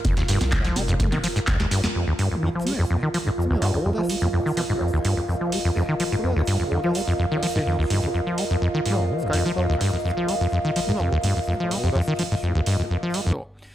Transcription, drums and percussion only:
0.05 kick, closed hi-hat, high conga, shaker
0.17 snare, closed hi-hat
0.28 snare, closed hi-hat, open hi-hat, shaker
0.41 snare, closed hi-hat, high conga, shaker
0.52 kick, snare, clap, closed hi-hat, shaker
0.65 snare, closed hi-hat
0.76 closed hi-hat, open hi-hat, high conga, shaker
0.88 closed hi-hat, shaker
1.00 kick, closed hi-hat, shaker
1.12 clap, closed hi-hat, high conga
1.24 closed hi-hat, open hi-hat, shaker
1.36 snare, closed hi-hat, shaker
1.47 kick, snare, clap, closed hi-hat, high conga, shaker
1.60 snare, closed hi-hat
1.71 snare, closed hi-hat, open hi-hat, shaker
1.84 snare, closed hi-hat, high conga, shaker
2.19 open hi-hat
2.67 open hi-hat
3.14 open hi-hat
3.62 open hi-hat
4.09 open hi-hat
4.57 open hi-hat
5.05 open hi-hat
5.52 open hi-hat
6.00 open hi-hat
6.47 open hi-hat
6.95 open hi-hat
7.43 open hi-hat
7.90 open hi-hat
8.38 open hi-hat
8.86 open hi-hat
9.33 open hi-hat
9.81 open hi-hat
10.28 open hi-hat
10.76 open hi-hat
11.23 open hi-hat
11.71 open hi-hat
12.19 open hi-hat
12.66 open hi-hat
13.14 open hi-hat

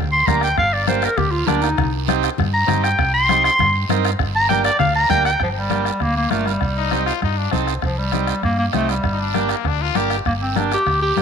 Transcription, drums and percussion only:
0.27 bombo low, bombo rim, high conga, short guiro
0.41 bombo rim, short guiro
0.58 bombo low, bombo rim, high conga, long guiro
0.88 bombo rim, high conga, short guiro
1.02 bombo rim, short guiro
1.17 bombo low, bombo rim, high conga, low conga, long guiro
1.47 bombo rim, high conga, short guiro
1.62 bombo rim, short guiro
1.77 bombo low, bombo rim, high conga, low conga, long guiro
2.08 bombo rim, high conga, short guiro
2.23 bombo rim, short guiro
2.38 bombo low, bombo rim, high conga, low conga, long guiro
2.68 bombo rim, high conga, low conga, short guiro
2.84 bombo rim, short guiro
2.99 bombo low, bombo rim, high conga, long guiro
3.29 bombo rim, high conga, short guiro
3.44 bombo rim, short guiro
3.59 bombo low, bombo rim, high conga, low conga, long guiro
3.89 bombo rim, high conga, short guiro
4.05 bombo rim, short guiro
4.19 bombo low, bombo rim, high conga, long guiro
4.49 bombo rim, high conga, short guiro
4.64 bombo rim, short guiro
4.79 bombo low, bombo rim, high conga, low conga, long guiro
5.10 bombo low, bombo rim, high conga, short guiro
5.25 bombo rim, short guiro
5.40 bombo low, bombo rim, high conga, long guiro
5.70 bombo rim, high conga, short guiro
5.85 bombo rim, short guiro
6.00 bombo low, bombo rim, high conga, long guiro
6.31 bombo rim, high conga, short guiro
6.46 bombo rim, short guiro
6.61 bombo low, bombo rim, high conga, long guiro
6.91 bombo rim, high conga, short guiro
7.06 bombo rim, short guiro
7.22 bombo low, bombo rim, high conga, long guiro
7.51 bombo low, bombo rim, high conga, short guiro
7.67 bombo rim, short guiro
7.82 bombo low, bombo rim, high conga, long guiro
8.12 bombo rim, high conga, short guiro
8.27 bombo rim, short guiro
8.43 bombo low, bombo rim, high conga, long guiro
8.73 bombo rim, high conga, short guiro
8.89 bombo rim, short guiro
9.04 bombo low, bombo rim, high conga, long guiro
9.34 bombo rim, high conga, short guiro
9.49 bombo rim, short guiro
9.65 bombo low, bombo rim, high conga, long guiro
9.95 bombo rim, high conga, short guiro
10.10 bombo rim, short guiro
10.25 bombo low, bombo rim, high conga, long guiro
10.56 bombo rim, high conga, short guiro
10.72 bombo rim, short guiro
10.86 bombo low, bombo rim, high conga, long guiro
11.17 bombo rim, high conga, short guiro

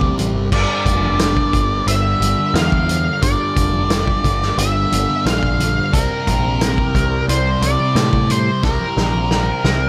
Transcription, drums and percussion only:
0.01 kick
0.18 closed hi-hat, high conga, low conga
0.52 kick, crash
0.86 kick, closed hi-hat
1.03 high conga
1.19 snare, closed hi-hat
1.37 kick
1.53 kick, closed hi-hat, low conga
1.88 closed hi-hat
2.22 closed hi-hat, high conga
2.39 low conga
2.55 snare, closed hi-hat
2.72 kick
2.89 closed hi-hat, high conga, low conga
3.22 kick, closed hi-hat
3.57 kick, closed hi-hat
3.74 high conga
3.90 snare, closed hi-hat
4.07 kick
4.24 kick, closed hi-hat, low conga
4.42 snare
4.58 closed hi-hat
4.92 closed hi-hat, high conga
5.09 low conga
5.26 snare, closed hi-hat
5.43 kick
5.60 closed hi-hat, high conga, low conga
5.94 kick, closed hi-hat
6.27 kick, closed hi-hat
6.44 high conga
6.61 snare, closed hi-hat
6.78 kick
6.95 kick, closed hi-hat, low conga
7.29 closed hi-hat
7.62 closed hi-hat, high conga
7.80 low conga
7.96 snare, closed hi-hat
8.13 kick
8.30 closed hi-hat, low conga
8.63 kick, snare
8.81 high conga
8.97 snare
9.14 high conga
9.31 snare
9.64 snare, low conga

